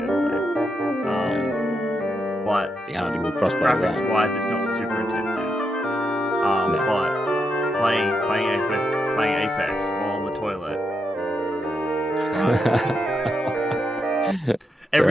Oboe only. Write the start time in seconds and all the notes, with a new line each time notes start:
0.08 A#4
0.55 G4
1.03 A4
1.51 F#4
2.00 G4
2.50 A#4
2.76 G4
3.00 A#4
3.24 D#5
3.36 D5
3.47 C5
3.71 A#4
3.83 A4
3.95 G4
4.66 A#4
4.89 C5
5.13 G5
5.25 F5
5.36 D#5
5.59 D5
5.73 C5
5.83 A#4
6.79 C5
7.02 F5
7.15 D#5
7.27 D5
7.50 C5
7.63 A#4
7.74 D5
7.98 G5
8.11 F5
8.22 D#5
8.45 D5
8.59 C5
8.70 A4
8.94 D5
9.07 C5
9.18 A#4
9.43 A4
9.69 G4
11.16 D4
11.63 D#4
12.12 F4
12.60 D#4
13.55 D4
14.02 G4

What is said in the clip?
I'd say. Um, Yeah. but Be hard to do crossplay Graphics wise, it's not super intensive. Um, No. but playing playing Apex, playing Apex while on the toilet. Right. Every